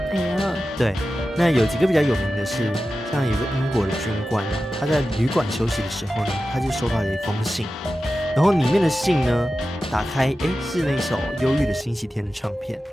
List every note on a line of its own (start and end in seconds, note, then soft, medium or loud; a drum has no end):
0.00 0.25 A3 medium
0.00 0.25 C4 medium
0.00 0.25 D#4 medium
0.00 0.25 F4 medium
0.00 0.26 G4 medium
0.00 0.35 D#5 medium
0.16 0.32 F2 medium
0.16 0.30 F3 medium
0.16 0.30 A3 medium
0.16 0.30 D#4 medium
0.16 0.30 G4 medium
0.16 closed hi-hat medium
0.35 0.65 D#2 medium
0.35 0.73 D5 medium
0.35 snare loud
0.35 closed hi-hat medium
0.56 0.80 F3 medium
0.56 0.79 A3 medium
0.56 0.79 D#4 medium
0.56 0.79 G4 medium
0.76 0.91 D2 medium
0.76 closed hi-hat medium
0.95 1.24 C2 medium
0.95 1.21 C3 medium
0.95 1.21 E3 medium
0.95 1.86 A#3 medium
0.95 1.21 A#3 medium
0.95 1.86 C4 medium
0.95 1.22 D4 loud
0.95 1.86 D4 medium
0.95 1.87 E4 medium
0.95 1.87 G4 medium
0.95 kick loud
0.95 closed hi-hat medium
1.01 1.39 A#4 loud
1.35 1.49 C2 medium
1.35 snare soft
1.35 closed hi-hat medium
1.40 1.59 D5 medium
1.40 muted overdriven electric guitar stroke soft
1.54 1.83 E2 medium
1.54 1.80 C3 medium
1.54 1.80 E3 medium
1.54 1.81 A#3 medium
1.54 1.81 D4 medium
1.54 snare loud
1.54 closed hi-hat medium
1.60 1.98 E5 medium
1.94 2.09 G2 medium
1.94 2.70 A#3 medium
1.94 2.70 C4 medium
1.94 2.70 D4 medium
1.94 2.70 E4 medium
1.94 2.70 G4 medium
1.94 5.07 D5 medium
1.94 closed hi-hat medium
2.03 2.21 C3 medium
2.03 2.21 E3 medium
2.03 2.20 A#3 medium
2.03 2.20 D4 medium
2.14 2.42 A2 medium
2.14 kick loud
2.14 closed hi-hat medium
2.52 2.66 C3 medium
2.52 2.67 C3 medium
2.52 2.66 E3 medium
2.52 2.66 A#3 medium
2.52 2.66 D4 medium
2.52 closed hi-hat medium
2.73 3.00 A#2 medium
2.73 3.89 E4 loud
2.73 snare loud
2.73 closed hi-hat medium
2.91 3.15 C3 medium
2.91 3.15 E3 medium
2.91 3.15 A#3 medium
2.91 3.14 D4 medium
3.13 3.27 A2 medium
3.13 closed hi-hat medium
3.31 3.60 C2 medium
3.31 3.57 C3 medium
3.31 3.57 E3 medium
3.31 3.58 A#3 medium
3.31 4.22 A#3 medium
3.31 4.23 C4 medium
3.31 3.57 D4 medium
3.31 4.23 D4 medium
3.31 4.23 E4 medium
3.31 4.23 G4 medium
3.31 kick loud
3.31 closed hi-hat medium
3.71 3.85 C2 medium
3.71 snare soft
3.71 closed hi-hat medium
3.80 muted overdriven electric guitar stroke soft
3.90 4.19 E2 medium
3.90 4.16 C3 medium
3.90 4.16 E3 medium
3.90 4.16 A#3 medium
3.90 4.17 D4 medium
3.90 4.16 D4 medium
3.90 snare loud
3.90 closed hi-hat medium
4.14 4.32 C4 medium
4.31 4.45 G2 medium
4.31 5.46 C4 medium
4.31 closed hi-hat medium
4.39 4.56 C3 medium
4.39 4.56 E3 medium
4.39 4.56 A#3 medium
4.39 4.55 D4 medium
4.51 4.78 A2 medium
4.51 kick loud
4.51 snare medium
4.72 snare medium
4.87 5.01 C3 medium
4.87 5.04 C3 medium
4.87 5.02 E3 medium
4.87 5.02 A#3 medium
4.87 5.02 D4 medium
4.91 snare medium
5.09 5.37 A#2 medium
5.09 kick medium
5.09 snare medium
5.28 5.51 C3 medium
5.28 5.51 E3 medium
5.28 5.51 A#3 medium
5.28 5.51 D4 medium
5.28 snare medium
5.48 5.63 A2 medium
5.48 snare medium
5.67 5.96 G1 medium
5.67 5.93 G3 medium
5.67 5.93 B3 medium
5.67 5.93 F4 medium
5.67 5.94 A4 medium
5.67 kick loud
5.67 snare soft
5.67 closed hi-hat medium
5.67 crash medium
5.72 5.82 D5 medium
6.07 6.21 G1 medium
6.07 6.29 F5 medium
6.07 closed hi-hat medium
6.16 muted overdriven electric guitar stroke soft
6.26 6.55 B1 medium
6.26 6.52 G3 medium
6.26 6.52 B3 medium
6.26 6.52 F4 medium
6.26 6.52 A4 medium
6.26 snare loud
6.26 closed hi-hat medium
6.30 6.65 G5 medium
6.66 6.81 D2 medium
6.66 6.84 A3 medium
6.66 6.84 B3 medium
6.66 6.85 D4 medium
6.66 6.85 F4 medium
6.66 6.85 G4 medium
6.66 closed hi-hat medium
6.70 6.75 F5 medium
6.75 6.92 G3 medium
6.75 6.92 B3 medium
6.75 6.92 F4 medium
6.75 6.92 A4 medium
6.86 7.13 E2 medium
6.86 kick loud
6.86 closed hi-hat medium
6.90 7.24 D5 medium
7.24 7.40 G2 medium
7.24 7.37 G3 medium
7.24 7.43 A3 medium
7.24 7.38 B3 medium
7.24 7.43 B3 medium
7.24 7.43 D4 medium
7.24 7.38 F4 medium
7.24 7.44 F4 medium
7.24 7.44 G4 medium
7.24 7.38 A4 medium
7.24 closed hi-hat medium
7.45 7.73 F2 medium
7.45 snare loud
7.45 closed hi-hat medium
7.63 7.87 G3 medium
7.63 7.87 B3 medium
7.63 7.87 F4 medium
7.63 7.86 A4 medium
7.84 7.98 E2 medium
7.84 snare soft
7.84 closed hi-hat medium
8.03 8.31 F1 medium
8.03 8.29 F3 medium
8.03 8.29 A3 medium
8.03 8.29 D#4 medium
8.03 8.29 G4 medium
8.03 8.45 D#5 medium
8.03 kick loud
8.03 snare soft
8.03 closed hi-hat medium
8.43 8.57 F1 medium
8.43 8.64 G5 medium
8.43 closed hi-hat medium
8.52 muted overdriven electric guitar stroke soft
8.62 8.91 A1 medium
8.62 8.88 F3 medium
8.62 8.88 A3 medium
8.62 8.88 D#4 medium
8.62 8.88 G4 medium
8.62 9.03 A5 medium
8.62 snare loud
8.62 closed hi-hat medium
9.01 9.17 C2 medium
9.01 9.19 A3 medium
9.01 9.20 C4 medium
9.01 9.20 D#4 medium
9.01 9.20 F4 medium
9.01 9.20 G4 medium
9.01 9.22 G5 medium
9.01 closed hi-hat medium
9.10 9.28 F3 medium
9.10 9.27 A3 medium
9.10 9.27 D#4 medium
9.10 9.27 G4 medium
9.22 9.49 D2 medium
9.22 9.60 D#5 medium
9.22 kick loud
9.22 closed hi-hat medium
9.59 9.76 F2 medium
9.59 9.73 F3 medium
9.59 9.73 A3 medium
9.59 9.79 A3 medium
9.59 9.79 C4 medium
9.59 9.74 D#4 medium
9.59 9.79 D#4 medium
9.59 9.79 F4 medium
9.59 9.74 G4 medium
9.59 9.80 G4 medium
9.59 closed hi-hat medium
9.81 10.09 D#2 medium
9.81 snare loud
9.81 closed hi-hat medium
9.99 10.23 F3 medium
9.99 10.23 A3 medium
9.99 10.22 D#4 medium
9.99 10.22 G4 loud
10.20 10.34 D2 medium
10.20 closed hi-hat medium
10.40 10.67 C2 medium
10.40 10.65 C3 medium
10.40 10.65 E3 medium
10.40 11.30 A#3 medium
10.40 10.65 A#3 medium
10.40 11.30 C4 medium
10.40 11.30 D4 medium
10.40 10.65 D4 medium
10.40 11.30 E4 medium
10.40 11.31 G4 medium
10.40 10.81 A#4 loud
10.40 kick loud
10.40 closed hi-hat medium
10.79 10.93 C2 medium
10.79 closed hi-hat medium
10.83 11.40 D5 medium
10.89 muted overdriven electric guitar stroke soft
10.98 11.26 E2 medium
10.98 11.23 C3 medium
10.98 11.23 E3 medium
10.98 11.23 A#3 medium
10.98 11.24 D4 medium
10.98 snare loud
10.98 closed hi-hat medium
11.36 11.52 E2 medium
11.36 11.54 A3 medium
11.36 11.55 C4 medium
11.36 11.55 D#4 medium
11.36 11.55 F4 medium
11.36 11.55 G4 medium
11.36 closed hi-hat medium
11.40 11.81 D#5 loud
11.46 11.58 C3 medium
11.46 11.57 E3 medium
11.46 11.57 A#3 medium
11.46 11.57 D4 medium
11.57 11.81 F1 medium
11.57 kick loud
11.57 closed hi-hat medium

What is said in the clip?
哎呀，对，那有几个比较有名的是，像有个英国的军官呢、啊，他在旅馆休息的时候呢，他就收到了一封信，然后里面的信呢，打开，哎，是那首忧郁的星期天的唱片。